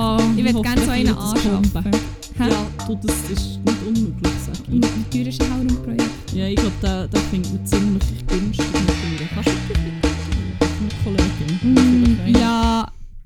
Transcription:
0.03 C2
0.18 C3, snare, closed hi-hat
0.48 G1, closed hi-hat
0.76 G1, kick, snare, closed hi-hat
0.92 snare
1.05 C3, kick, closed hi-hat
1.35 snare, closed hi-hat
1.63 G1, kick, closed hi-hat
1.93 snare, closed hi-hat
2.23 closed hi-hat
2.36 G1
2.50 D2, snare, closed hi-hat
2.79 G2, closed hi-hat
3.08 D2, kick, snare, closed hi-hat
3.24 snare
3.36 G2, kick, closed hi-hat
3.67 snare, closed hi-hat
3.95 B1, closed hi-hat
4.24 C2, kick, snare, closed hi-hat
4.54 closed hi-hat
4.67 C2
4.82 G1, snare, closed hi-hat
5.11 C3, closed hi-hat
5.40 G1, kick, snare, closed hi-hat
5.69 C3, kick, closed hi-hat
5.99 snare, closed hi-hat
6.27 F#1, closed hi-hat
6.57 G1, kick, snare, closed hi-hat
6.86 kick, closed hi-hat
7.00 G1
7.15 D2, snare, closed hi-hat
7.44 G2, closed hi-hat
7.71 B1, kick, snare, closed hi-hat
8.01 B2, kick, closed hi-hat
8.31 snare
8.45 B1
8.59 D2, snare
8.74 D#2, snare
8.88 E2, kick, snare, crash
9.18 ride
9.32 E2
9.45 B1, snare, ride
9.74 E3, kick, ride
10.03 E2, kick, snare, ride
10.19 snare
10.32 F#2, kick, ride
10.60 E2, snare, ride
10.89 G#1, ride
11.18 A1, kick, snare, ride
11.48 ride
11.62 A1
11.76 E2, snare, ride
12.05 A2, kick, ride
12.34 A1, kick, snare, ride
12.63 kick, ride

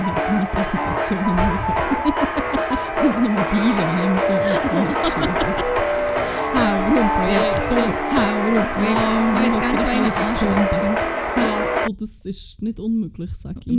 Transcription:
0.04 B5
0.16 D3 A3 D4 F#5, kick, snare, crash
0.56 snare, crash
0.76 D3 A3 D4
0.97 snare, crash
1.24 B5
1.37 D3 A3 D4 A5, snare, crash
1.49 B5
1.63 A5
1.76 B2 F#3 B3 B5, kick, snare, crash
1.90 A5
2.04 B5
2.17 snare, crash
2.35 B2 F#3 B3
2.57 snare, crash
2.70 B5
2.85 G5
2.96 B2 F#3 B3 D5, snare, crash
3.10 D#5
3.37 E2 B2 E3, kick, snare, crash
3.56 E2 B2 E3 G4
3.76 E2 B2 E3, kick, snare, crash
3.81 E4
3.97 E2 B2 E3 B4
4.16 E2 B2 E3, kick, snare, crash
4.20 D5
4.38 E2 B2 E3
4.56 E2 B2 E3, kick, snare, crash
4.61 E5
4.78 E2 B2 E3
4.95 B2 F#3 B3, kick, snare, crash
5.17 B2 F#3 B3 G4
5.36 B2 F#3 B3 D4, kick, snare, crash
5.56 B2 F#3 B3
5.60 B4
5.76 B2 F#3 B3 D5, kick, snare, crash
5.96 B2 F#3 B3
6.16 B2 F#3 B3, kick, snare, crash
6.20 D#5
6.36 D3 A3 D4
6.55 D3 A3 D4 E5, kick, snare, crash
6.76 D3 A3 D4
6.97 D3 A3 D4 A5, kick, snare, crash
7.17 D3 A3 D4 E5
7.36 D3 A3 D4 D5, kick, snare, crash
7.56 D3 A3 D4 B4
7.76 D3 A3 D4 F#4, kick, snare, crash
7.97 D3 A3 D4
8.16 B2 F#3 B3, kick, snare, crash
8.37 B2 F#3 B3
8.57 B2 F#3 B3, kick, snare, crash
8.78 B2 F#3 B3
8.96 B2 F#3 B3, kick, snare, crash
9.18 B2 F#3 B3
9.36 B2 F#3 B3, kick, snare, crash
9.56 B2 F#3 B3
9.76 E2 B2 E3, kick, snare, crash
9.96 E2 B2 E3 G4
10.17 E2 B2 E3 E4, kick, snare, crash
10.36 E2 B2 E3
10.42 B4
10.56 E2 B2 E3 D5, kick, snare, crash
10.77 E2 B2 E3
10.95 E2 B2 E3 E5, kick, snare, crash
11.16 E2 B2 E3
11.36 B2 F#3 B3, kick, snare, crash
11.55 B2 F#3 B3 G4
11.75 B2 F#3 B3, kick, snare, crash
11.80 D4

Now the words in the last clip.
Ich halte meine Präsentationen nur so. so eine mobile, die ich immer so mitschieben kann. Hauraumprojektor. Hauraumprojektor. Ah, ich würde gerne so der einen anschaffen. Comeback. Hä? Ja, du, das ist nicht unmöglich, sage ich.